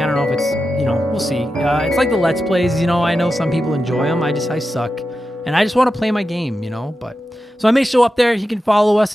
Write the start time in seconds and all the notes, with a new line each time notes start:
Already playing: C#5
0.15 A3 B3 C#4 D4 B4
0.38 C#5
0.51 F#1
0.86 A3 B3 C#4 D4
1.20 A3 B3 C#4 D4
1.54 C#2 C#3 D5
1.80 C#5
1.89 B3 C#4 E4 B4
2.15 C#5
2.24 G3 A#3 E4 F#4
2.62 B1
3.01 A3 B3 D4 D5
3.15 C#5
3.31 B4
3.37 C#5
3.45 G3 A#3 E4 F#4
3.87 B2 F#3
3.93 C#4 D4 B4
3.99 A4